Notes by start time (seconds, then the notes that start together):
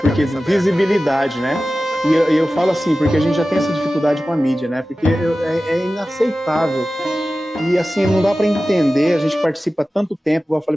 Already playing: C5
0.05 B4, frame drum, darbuka dum
0.16 C5
0.24 B4
0.32 C5
0.40 B4
0.48 C5
0.56 B4
0.66 C5
0.71 B3 B4
1.06 C4 B4
1.19 C5
1.55 darbuka tek, frame drum
2.04 D4
2.50 D4
2.56 C4 C5, darbuka tek, frame drum
3.06 D4 D5, frame drum, darbuka dum
3.15 D4
3.23 D4
3.31 D4
3.36 D4
3.44 D4
3.51 D4
3.56 D4, frame drum
3.64 D4
3.72 D4
3.81 D4
3.87 D4
4.06 C4
4.56 darbuka ka
4.98 G#3
5.04 B3 B4, frame drum, darbuka dum
6.07 C4 C5
6.55 darbuka tek, frame drum
6.99 F4
7.05 D#4
7.55 F5, darbuka tek, frame drum
7.97 D4
8.04 D#4 D#5, frame drum, darbuka dum
8.55 darbuka tek, frame drum
9.05 D4 D5